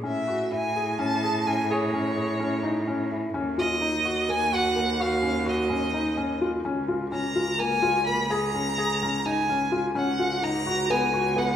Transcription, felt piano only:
0.04 C#4
0.28 F#4
0.52 E4
0.76 G#4
0.99 C#4
1.23 G#4
1.46 C#4
1.70 G#4
1.94 C#4
2.16 G#4
2.40 C#4
2.63 D#4
2.88 C#4
3.11 E4
3.34 C#4
3.58 F4
3.81 D#4
4.05 F#4
4.29 A#3
4.52 F#4
4.76 A#3
5.00 F#4
5.23 C#4
5.46 F#4
5.70 C#4
5.94 D#4
6.17 C#4
6.41 F4
6.65 C#4
6.88 F4
7.12 C#4
7.36 F4
7.59 A#3
7.82 F4
8.07 A#3
8.30 G#4
8.54 C#4
8.78 G#4
9.02 C#4
9.26 D#4
9.49 C#4
9.72 F4
9.95 C#4
10.19 F4
10.43 D#4
10.66 F#4
10.90 B3
11.14 F#4
11.36 B3

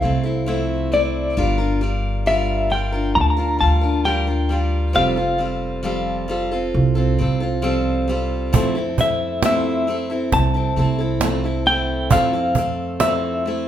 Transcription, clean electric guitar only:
Already playing: F5
0.94 D5
2.27 E5
2.72 G5
3.15 A#5
3.21 A5
3.30 A#5
3.61 A5
4.05 G5
4.96 F5
9.01 E5
9.46 E5
10.34 A5
11.67 G5
12.12 F5
13.01 E5

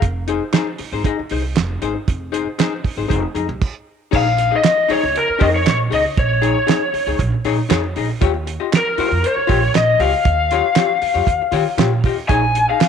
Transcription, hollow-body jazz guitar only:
0.28 D#4 G#4 C5
0.53 D#4 G#4 C5
0.79 muted hollow-body jazz guitar stroke
0.93 D#4 G#4 C5
1.05 D#4 G#4 D#5
1.19 muted hollow-body jazz guitar stroke
1.31 D#4 G#4 C5
1.44 muted hollow-body jazz guitar stroke
1.55 muted hollow-body jazz guitar stroke
1.70 muted hollow-body jazz guitar stroke
1.82 D#4 G#4 C5
1.96 muted hollow-body jazz guitar stroke
2.32 D#4 G#4 C5
2.58 D#4 G#4 C5
2.84 muted hollow-body jazz guitar stroke
2.98 D#4 G#4 C5
3.08 D#4 G#4 C5
3.21 muted hollow-body jazz guitar stroke
3.35 D#4 G#4 D#5
3.48 muted hollow-body jazz guitar stroke
4.11 D#4 G#4 C#5
4.26 muted hollow-body jazz guitar stroke
4.38 muted hollow-body jazz guitar stroke
4.51 D#4 G#4 D#5
4.64 muted hollow-body jazz guitar stroke
4.76 muted hollow-body jazz guitar stroke
4.88 D#4 G#4 C#5
5.03 muted hollow-body jazz guitar stroke
5.15 muted hollow-body jazz guitar stroke
5.27 muted hollow-body jazz guitar stroke
5.39 D#4 G#4 C#5
5.53 muted hollow-body jazz guitar stroke
5.65 muted hollow-body jazz guitar stroke
5.90 D#4 G#4 C#5
6.04 muted hollow-body jazz guitar stroke
6.42 D#4 G#4 C#5
6.67 D#4 G#4 C#5
6.93 muted hollow-body jazz guitar stroke
7.07 D#4 G#4 C#5
7.33 muted hollow-body jazz guitar stroke
7.45 D#4 G#4 C#5
7.59 muted hollow-body jazz guitar stroke
7.69 D#4 G#4 C#5
7.84 muted hollow-body jazz guitar stroke
7.96 D#4 G#4 D#5
8.10 muted hollow-body jazz guitar stroke
8.21 F4 G4 C#5
8.34 muted hollow-body jazz guitar stroke
8.46 muted hollow-body jazz guitar stroke
8.60 F4 G4 D#5
8.72 muted hollow-body jazz guitar stroke
8.87 muted hollow-body jazz guitar stroke
8.98 F4 G4 C#5
9.11 muted hollow-body jazz guitar stroke
9.23 muted hollow-body jazz guitar stroke
9.36 muted hollow-body jazz guitar stroke
9.47 F4 G4 C#5
9.62 muted hollow-body jazz guitar stroke
9.74 muted hollow-body jazz guitar stroke
10.00 F4 G4 C#5
10.14 muted hollow-body jazz guitar stroke
10.52 F4 G4 C#5
10.76 F4 G4 C#5
11.02 muted hollow-body jazz guitar stroke
11.14 F4 G4 C#5
11.42 muted hollow-body jazz guitar stroke
11.52 F4 G4 C#5
11.78 F4 G4 C#5
11.93 muted hollow-body jazz guitar stroke
12.05 F4 G4 D#5
12.19 muted hollow-body jazz guitar stroke
12.30 D#4 G#4 C#5
12.44 muted hollow-body jazz guitar stroke
12.57 muted hollow-body jazz guitar stroke
12.70 D#4 G#4 D#5
12.82 muted hollow-body jazz guitar stroke

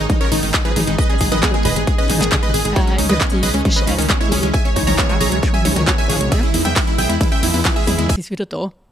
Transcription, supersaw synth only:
0.10 D#4
0.21 A#4 C#5
0.32 D#4
0.43 D#4
0.54 D#4
0.65 G#4 B4
0.76 D#4
0.87 D#4
0.98 B4 D#5
1.09 G#4
1.21 G#4
1.32 B4 D#5
1.43 G#4
1.54 G#4
1.65 B4 D#5
1.76 G#4
1.87 G#4
1.98 B4 D#5
2.10 G#4
2.21 G#4
2.32 G#4
2.43 B4 D#5
2.54 G#4
2.65 G#4
2.76 E4 C#5
2.87 C#4
2.98 C#4
3.09 B4 D#5
3.21 C#4
3.32 C#4
3.43 B4 D#5
3.54 C#4
3.65 C#4
3.76 B4 D#5
3.87 C#4
3.98 C#4
4.10 C#4
4.21 E4 C#5
4.32 C#4
4.43 C#4
4.54 E5 G#5
4.65 C#5
4.76 C#5
4.87 C#5 A#5
4.98 C#5
5.09 C#5
5.20 C#5 A#5
5.32 C#5
5.43 C#5
5.54 E5 G#5
5.65 C#5
5.76 C#5
5.87 C#5
5.98 E5 G#5
6.09 C#5
6.21 C#5
6.32 G#4 E5
6.43 E4
6.54 E4
6.65 E5 G5
6.76 E4
6.87 E4
6.98 E5 G5
7.09 E4
7.21 E4
7.32 E5 G5
7.43 E4
7.54 E4
7.65 E4
7.76 G#4 E5
7.87 E4
7.98 E4
8.09 E5 G#5

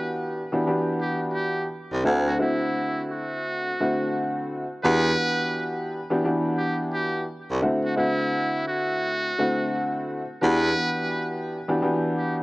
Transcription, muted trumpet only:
Already playing: B4
1.01 G4
1.34 G4
2.27 F#4
2.41 E4
3.11 F#4
4.84 B4
6.58 G4
6.94 G4
7.85 F#4
7.98 E4
8.68 F#4
10.43 B4
12.18 G4

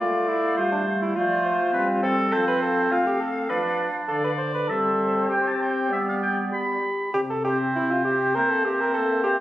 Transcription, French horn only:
0.00 A3
0.57 G3
1.16 F3
1.75 G3
2.34 F3
2.92 A3
3.50 F3
4.09 D3
4.69 G3
5.30 C4
5.91 G3
6.53 G4
7.14 C3
7.74 C3
8.34 A#3
8.94 A#3

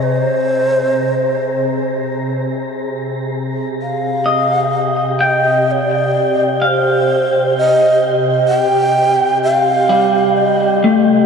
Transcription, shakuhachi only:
0.03 C5
3.82 F5
5.25 D#5
5.71 C#5
5.84 D5
6.66 C5
7.58 D#5
8.48 G5
9.44 F5
10.37 D#5

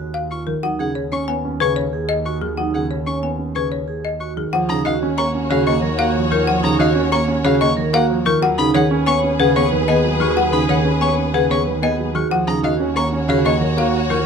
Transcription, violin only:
0.31 C#6
0.80 F#5
1.12 C#6
1.61 C#6
2.25 C#6
2.74 F#5
3.06 C#6
3.55 C#6
4.20 C#6
4.69 A#5
4.85 F5
5.18 C#6
5.50 F5
5.66 C#6
5.99 F#5
6.31 C#6
6.64 A#5
6.80 F5
7.12 C#6
7.45 F5
7.61 C#6
7.93 F#5
8.25 C#6
8.58 B5
8.74 F#5
9.07 C#6
9.40 F#5
9.56 C#6
9.88 G#5
10.20 C#6
10.52 B5
10.69 F#5
11.01 C#6
11.34 F#5
11.50 C#6
11.83 G#5
12.15 C#6
12.47 A#5
12.64 F5
12.96 C#6
13.28 F5
13.45 C#6
14.10 C#6

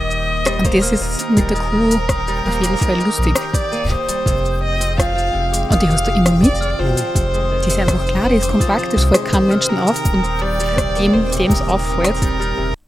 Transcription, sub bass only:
Already playing: D#1
1.00 D#1
1.37 D#1
2.45 D#1
3.18 A#1
4.26 F1
5.35 F1
5.71 F1
6.79 F1
7.15 F1
8.24 F1
8.96 C2
10.05 D#1
11.14 D#1
11.50 D#1
12.59 D#1

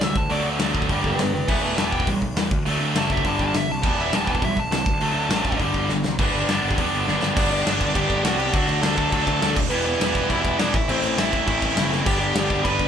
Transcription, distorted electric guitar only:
0.01 E3 G3
0.30 D3 F#3 A3
0.60 D3 F#3 A3
0.89 G2 D3 G3
1.19 G2 D3
1.48 E3 G3 B3
1.78 E3 G3 B3
2.07 E3 G3
2.38 E3 G3
2.66 D3 F#3 A3
2.95 D3 F#3 A3
3.25 G2 D3 G3
3.54 G2 D3
3.83 E3 G3 B3
4.12 E3 G3 B3
4.42 E3 G3
4.72 E3 G3
5.02 D3 F#3 A3
5.31 D3 F#3 A3
5.59 G2 D3 G3
5.89 G2 D3
6.19 G2 D3 G3 B3 D4
6.49 G2 D3 G3 B3 D4
6.78 G2 D3 G3 B3 D4
7.08 G2 D3 G3 B3 D4
7.36 G2 D3 G3 B3 D4
7.65 G2 D3 G3 B3 D4
7.94 G2 D3 G3 B3 D4
8.24 G2 D3 G3 B3 D4
8.53 D3 F#3 A3 D4
8.83 D3 F#3 A3 D4
9.13 D3 F#3 A3 D4
9.42 D3 F#3 A3 D4
9.70 E3 G3 B3 E4
10.01 E3 G3 B3 E4
10.29 E3 G3 B3 E4
10.59 E3 G3 B3 E4
10.88 A2 E3 A3 C4 E4
11.18 A2 E3 A3 C4 E4
11.48 A2 E3 A3 C4 E4
11.78 A2 E3 A3 C4 E4
12.07 G2 D3 G3 B3 D4
12.36 G2 D3 G3 B3 D4
12.65 G2 D3 G3 B3 D4

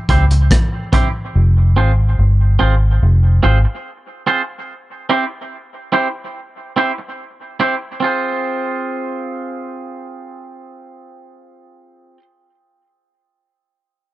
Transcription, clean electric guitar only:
0.09 C4 E4 G4 C5
0.32 muted clean electric guitar stroke
0.93 C4 E4 G4 C5
1.76 C4 F4 G#4 C5
2.59 C4 F4 G#4 C5
3.43 C4 F4 G#4 C5
3.65 muted clean electric guitar stroke
4.27 C4 F4 G#4 C5
5.09 C4 E4 G4 C5
5.92 C4 E4 G4 C5
6.76 C4 E4 G4 C5
6.98 muted clean electric guitar stroke
7.60 C4 E4 G4 C5
8.00 C4 F4 G#4
8.05 C5

